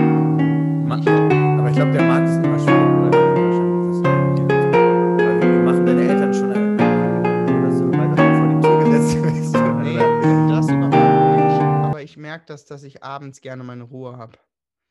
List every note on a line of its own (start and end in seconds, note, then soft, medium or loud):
0.00 1.06 D#3 medium
0.00 0.61 A#3 soft
0.00 0.38 C#4 soft
0.00 1.06 F#4 medium
0.39 1.27 C#4 soft
1.07 1.30 D#3 medium
1.07 1.29 G#4 medium
1.30 1.99 D3 medium
1.30 1.98 F#4 medium
1.76 2.65 C4 soft
1.99 2.44 E3 medium
1.99 2.67 E4 medium
2.44 2.67 D3 medium
2.67 3.35 C#3 medium
2.67 3.36 F3 soft
2.67 5.40 D#4 medium
2.67 4.49 F4 medium
2.67 3.12 C#5 loud
3.12 4.04 A#4 loud
3.36 4.72 F3 medium
4.04 4.73 C#3 medium
4.04 4.73 C5 medium
4.50 5.18 G#4 medium
4.73 5.41 F3 medium
4.73 5.42 A#4 medium
5.19 6.79 G#4 medium
5.42 6.09 F3 medium
5.42 5.86 B3 soft
5.87 6.76 B3 soft
6.09 6.55 G3 medium
6.55 6.79 G#3 medium
6.79 8.13 A#2 medium
6.79 8.17 F3 medium
6.79 8.14 D4 soft
6.79 8.14 F4 medium
6.79 7.23 G#4 medium
7.25 8.14 G#4 medium
7.48 7.93 C3 medium
7.93 8.16 D3 medium
8.17 10.22 D#3 medium
8.17 8.84 A#3 soft
8.17 10.89 C#4 soft
8.17 10.90 F#4 soft
8.17 8.63 C#5 medium
8.64 9.54 A#4 loud
8.85 10.88 A#3 medium
9.54 10.88 A#2 medium
9.54 9.70 C5 medium
10.00 10.91 A#4 medium
10.23 10.68 D#3 medium
10.68 10.91 C#3 medium
10.92 11.93 C3 medium
10.92 11.60 D#3 soft
10.92 11.93 A#3 soft
10.92 11.38 D4 soft
10.92 11.93 G4 medium
11.38 11.93 D4 soft
11.60 11.93 D3 medium